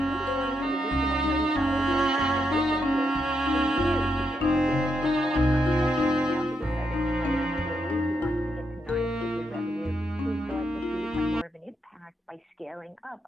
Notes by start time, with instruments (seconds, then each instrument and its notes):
Already playing: upright bass F#1, woodwind section F#3 F5 A#5, marimba C#4, viola C#4
0.27 marimba C5
0.60 marimba C#4, viola D#4
0.91 upright bass C#2, marimba C#4
1.24 marimba D#4
1.55 upright bass F#1, marimba C#4, viola C#4
1.87 marimba F4
2.19 upright bass F#1
2.51 marimba D#4, viola D#4
2.82 viola C#4, marimba C#4
3.15 upright bass C#2
3.46 marimba D#4
3.77 upright bass F#1, marimba F4
4.41 upright bass F1, viola C4, marimba D#4, woodwind section F4 D#5 G#5
4.72 marimba C#3
5.03 marimba D#4, viola D#4
5.34 upright bass C2, viola C4, marimba D#4
5.66 marimba F4
5.98 upright bass F1, marimba D#4
6.29 marimba F4
6.60 upright bass A#1, viola F3, woodwind section C#4 C5 A#5
6.94 marimba D#4
7.25 marimba C#4
7.58 upright bass F2
7.90 marimba D#4
8.22 upright bass A#1, marimba F4
8.87 upright bass A#1, viola A#3, marimba A#4
9.22 marimba F4
9.52 viola G#3, marimba D#4
9.85 upright bass F2
10.19 marimba C#4
10.49 upright bass A#1, viola A#3, marimba D#4
10.83 marimba F4
11.13 upright bass A#1, marimba D#4